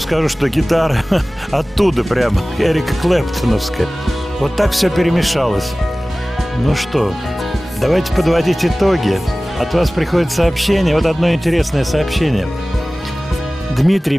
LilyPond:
<<
  \new Staff \with { instrumentName = "Violin section" } { \time 4/4 \key b \major \tempo 4 = 104 r1 | <b' b''>1~ | <b' b''>2.~ <b' b''>8 <gis' gis''>8~ | <gis' gis''>1~ |
<gis' gis''>2 <b' b''>4. r8 | <dis'' dis'''>1 | }
  \new Staff \with { instrumentName = "Upright piano" } { \time 4/4 \key b \major << { <cis' ais'>2.~ <cis' ais'>8 r8 | r8 <dis' b'>16 <b gis'>8. <cis' ais'>8 <dis' b'>4 <dis' b'>4 | <fis' cis''>8 b'4 <fis' dis''>8 <fis' dis''>4 <b' fis''>8. r16 | r8 <fis' dis''>16 <dis' b'>8. <e' cis''>8 <fis' dis''>4 <b' fis''>8 <ais' fis''>8 |
<fis' dis''>8 <fis' dis''>2. r8 | r8 b'16 <b gis'>8. <cis' ais'>8 <dis' b'>4 <dis' b'>4 | } \\ { r4 <gis ais dis'>4. r4. | <b dis' fis'>4. r2 r8 | r8 <b dis' fis'>4. r4 <b dis' fis'>8 <ais b fis'>8 | r2. r8 <gis b fis'>8~ |
<gis b fis'>2.~ <gis b fis'>8 r8 | r8 <b dis' fis'>2.~ <b dis' fis'>8 | } >> }
  \new Staff \with { instrumentName = "Overdriven electric guitar" } { \time 4/4 \key b \major r1 | r16 cis'16 r16 dis'16 cis'16 r8 b16 r8 dis'8 b8. r16 | r16 cis'16 r16 dis'16 cis'16 r8 b16 r8 dis'8 b8. r16 | r16 cis'16 r16 dis'16 cis'16 r8 b16 r8 dis'8 b8. r16 |
r16 cis'16 r16 dis'16 cis'16 r8 dis'16 r8 cis'8 dis'8. r16 | r16 cis'16 r16 dis'16 cis'16 r8 b16 r8 dis'8 b8. r16 | }
  \new Staff \with { instrumentName = "Analog synth bass" } { \clef bass \time 4/4 \key b \major fis,,8. ais,,16 fis,,4. fis,,8 ais,,8 ais,,8 | b,,4 b,,4. cis,8 cis,8 ais,,8 | b,,8. b,,8. b,,8 b,,4 ais,,8 b,,8~ | b,,4 b,,4. b,,8 cis,8 ais,,8 |
b,,8. b,,8. b,,8 b,,4 b,,8 ais,,8 | b,,4 b,,4. cis,8 cis,8 ais,,8 | }
  \new DrumStaff \with { instrumentName = "Drums" } \drummode { \time 4/4 hh8 hh8 <hh bd sn>8 <hh tomfh>8 <bd sn>8 sn8 bd16 sn16 sn16 sn16 | <cymc bd>8 <hh tomfh>8 <hh bd sn>8 <hh tomfh>8 <hh bd>8 <hh tomfh>16 hh16 <hh bd sn>16 tomfh16 hh8 | <hh bd>8 <hh tomfh>8 <hh bd sn>8 <hh tomfh>8 <hh bd>8 <hh tomfh>16 hh16 <hh bd sn>16 tomfh16 <hh bd>8 | hh8 <hh tomfh>8 <hh bd sn>8 <hh tomfh>8 <hh bd>8 hh8 <hh bd sn>16 tomfh16 hh8 |
<hh bd>8 <hh tomfh>8 <hh bd sn>8 <hh tomfh>8 <hh bd>8 <hh tomfh>8 <hh bd sn>16 tomfh16 hh16 hh16 | <hh bd>8 <hh tomfh>8 <hh bd sn>8 <hh tomfh>8 <hh bd>8 hh8 <hh bd sn>16 tomfh16 hh8 | }
>>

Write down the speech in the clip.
скажу, что гитара оттуда прямо, Эрика Клэптоновская. Вот так все перемешалось. Ну что, давайте подводить итоги. От вас приходит сообщение. Вот одно интересное сообщение. Дмитрий